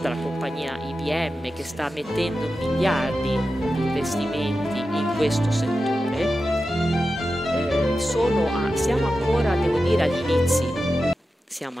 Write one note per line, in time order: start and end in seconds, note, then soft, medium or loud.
0.00 1.84 E2 soft
0.00 1.85 E2 medium
0.00 1.84 B3 medium
0.00 2.02 B3 soft
0.00 2.03 E4 soft
0.00 1.84 E4 medium
0.00 1.53 G#4 medium
0.00 1.54 G#4 medium
2.04 4.07 A3 soft
2.04 4.08 C4 soft
2.04 4.08 E4 medium
2.04 2.32 A4 medium
2.08 2.56 A1 medium
2.08 2.56 A2 medium
2.08 2.56 C4 medium
2.08 2.16 A4 medium
2.08 2.17 A5 medium
2.33 2.59 B4 medium
2.33 2.59 B5 medium
2.59 3.10 E1 medium
2.59 3.10 E2 medium
2.59 3.07 E2 soft
2.59 3.10 C4 medium
2.59 2.84 C5 medium
2.59 2.85 C5 medium
2.59 2.86 C6 medium
2.85 3.10 D5 medium
2.85 3.11 D6 medium
3.11 3.58 C2 soft
3.11 3.62 C2 medium
3.11 3.61 C4 medium
3.11 3.36 C5 medium
3.11 3.36 C6 loud
3.37 3.45 B4 medium
3.37 3.62 B5 medium
3.62 4.13 E1 medium
3.62 4.09 E2 medium
3.62 4.13 E2 medium
3.62 4.12 C4 medium
3.62 3.67 A4 medium
3.62 3.75 A5 medium
3.75 4.00 G4 medium
3.75 4.01 G5 medium
4.00 4.13 F4 medium
4.00 4.15 F4 medium
4.00 4.14 F5 medium
4.09 5.10 B3 medium
4.09 5.11 D4 medium
4.09 5.11 E4 soft
4.13 4.63 G#1 medium
4.13 4.60 G#2 medium
4.13 4.63 G#2 medium
4.13 4.63 D4 medium
4.13 4.38 E4 medium
4.13 4.39 E5 medium
4.38 4.64 D4 medium
4.38 4.66 D4 medium
4.38 4.64 D5 medium
4.64 5.15 G#2 medium
4.64 5.11 G#3 medium
4.64 5.15 G#3 medium
4.64 5.14 D4 medium
4.64 4.89 E4 medium
4.64 4.89 E5 medium
4.90 5.15 F4 medium
4.90 5.15 F5 medium
5.11 5.65 A3 soft
5.11 6.13 C4 soft
5.11 6.14 E4 medium
5.15 5.65 A1 medium
5.15 5.65 A2 medium
5.15 5.62 A2 medium
5.15 6.17 C4 medium
5.15 5.28 E4 medium
5.15 5.21 E4 medium
5.15 5.21 E5 medium
5.28 5.53 D4 medium
5.28 5.56 D4 medium
5.28 5.53 D5 medium
5.54 5.66 E4 medium
5.54 5.67 E5 medium
5.66 6.16 A2 medium
5.66 6.16 A3 medium
5.66 6.11 A3 medium
5.66 5.79 F4 medium
5.66 5.72 F4 medium
5.66 5.79 F5 loud
5.79 6.05 G4 medium
5.79 6.04 G4 medium
5.79 6.05 G5 medium
6.05 6.17 A4 medium
6.05 6.10 A4 medium
6.05 6.18 A5 medium
6.12 6.64 A3 medium
6.12 8.16 D4 medium
6.12 8.16 F4 medium
6.17 6.64 D2 medium
6.17 6.67 D2 medium
6.17 6.67 F4 medium
6.17 6.25 D5 medium
6.17 6.42 D5 medium
6.17 6.43 D6 loud
6.43 6.70 E5 medium
6.43 6.68 E5 medium
6.43 6.69 E6 medium
6.68 7.18 E1 medium
6.68 7.15 E2 medium
6.68 7.18 E2 medium
6.68 7.18 F4 medium
6.68 6.94 F5 medium
6.68 6.95 F5 medium
6.68 6.94 F6 loud
6.93 7.01 G5 medium
6.93 7.19 G5 medium
6.93 7.20 G6 loud
7.19 7.69 F1 medium
7.19 7.66 F2 medium
7.19 7.69 F2 medium
7.19 7.69 F4 medium
7.19 7.27 F5 medium
7.19 7.44 F5 medium
7.19 7.45 F6 loud
7.45 7.53 E5 medium
7.45 7.70 E5 medium
7.45 7.71 E6 medium
7.70 8.17 D2 medium
7.70 8.20 D2 medium
7.70 8.20 F4 medium
7.70 7.83 D5 medium
7.70 7.76 D5 medium
7.70 7.83 D6 loud
7.83 8.09 C5 medium
7.83 7.92 C5 medium
7.83 8.08 C6 loud
8.08 8.14 B4 medium
8.08 8.21 B4 medium
8.08 8.22 B5 medium
8.17 9.17 A3 medium
8.17 9.18 E4 medium
8.17 9.19 G4 medium
8.21 8.71 C#2 medium
8.21 8.68 C#2 medium
8.21 8.71 G4 medium
8.21 8.49 A4 medium
8.21 8.47 A4 medium
8.21 8.46 A5 loud
8.47 8.71 G4 medium
8.47 8.72 G5 loud
8.72 9.23 C#2 medium
8.72 9.23 C#3 medium
8.72 9.19 C#3 medium
8.72 9.22 G4 medium
8.72 8.99 A4 medium
8.72 8.80 A4 medium
8.72 8.80 A5 medium
8.97 9.22 A#4 medium
8.97 9.25 A#4 medium
8.97 9.05 A#5 loud
9.19 10.19 A3 medium
9.19 10.20 D4 medium
9.19 10.21 F4 medium
9.19 9.35 A5 loud
9.23 9.73 D2 medium
9.23 9.70 D2 medium
9.23 9.73 D2 medium
9.23 10.25 F4 medium
9.23 9.36 A4 medium
9.35 9.61 G4 medium
9.35 9.63 G4 medium
9.35 9.61 G5 loud
9.60 9.74 A4 medium
9.60 9.74 A5 loud
9.74 10.23 F1 medium
9.74 10.21 F2 medium
9.74 10.24 F2 medium
9.74 9.87 B4 medium
9.74 9.87 B5 loud
9.86 9.95 C5 medium
9.86 10.12 C5 medium
9.86 10.12 C6 loud
10.12 10.17 D5 medium
10.12 10.25 D5 medium
10.12 10.17 D6 loud
10.20 11.13 A3 medium
10.20 11.13 D4 medium
10.20 11.13 A4 medium
10.25 10.70 F1 medium
10.25 10.70 F2 medium
10.25 10.67 F2 medium
10.25 10.33 D4 medium
10.25 10.50 B4 loud
10.25 10.33 B5 loud
10.50 10.58 D4 medium
10.50 10.58 C5 medium
10.50 10.76 C5 medium
10.50 10.75 C6 medium
10.75 11.13 F1 medium
10.75 11.13 F2 medium
10.75 10.84 D4 medium
10.75 10.84 D5 loud
10.75 11.01 D5 medium
10.75 11.01 D6 loud
11.01 11.09 D4 medium
11.01 11.13 E5 medium
11.01 11.10 E5 loud
11.01 11.13 E6 loud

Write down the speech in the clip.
dalla compagnia IBM che sta mettendo miliardi di investimenti in questo settore. Eh, a, siamo ancora, devo dire, agli inizi, siamo